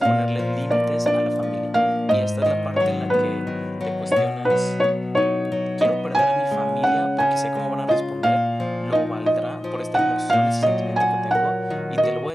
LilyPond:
<<
  \new Staff \with { instrumentName = "Felt piano" } { \time 6/8 \key ais \phrygian \tempo 4. = 58 eis''4 d''8 d''4 eis''8 | dis''8 dis''8 cis''8 b'4 r8 | cis''8 b'8 cis''8 cis''4 dis''8 | gis''4 fis''8 gis''4 dis''8 |
eis''4 dis''8 dis''4 fis''8 | eis''8 dis''8 gis''8 fis''4 dis''8 | }
  \new Staff \with { instrumentName = "Nylon-string guitar" } { \clef bass \time 6/8 \key ais \phrygian ais,8 eis8 ais8 d'8 eis8 ais8 | gis,8 dis8 fis8 b8 dis8 fis8 | b,8 fis8 b8 dis'8 fis8 b8 | cis8 gis8 cis'8 cis8 gis8 eis'8 |
ais,8 eis8 dis'4 eis8 dis'8 | ais,8 fis8 fis''8 ais'8 dis8 fis'8 | }
>>